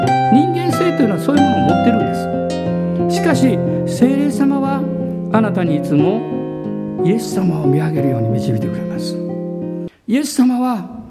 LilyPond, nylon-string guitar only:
\new Staff \with { instrumentName = "Nylon-string guitar" } { \time 3/4 \key f \minor \tempo 4 = 91 << { g'8 c'4 g'4 c'8 | g'8 c'16 ees'8. f'16 g'8. ees'8 | <f aes c' aes'>8 aes4 c'4. | ges'8 c'4 ges'8 ges'8 ges'8 |
f'8 aes4 ees'8 g'8 ees'8 | } \\ { c4 e4 g,4 | f,4 f4 c4 | f,4 f4 c8 des8 | ees4 aes2 |
des4 f2 | } >> }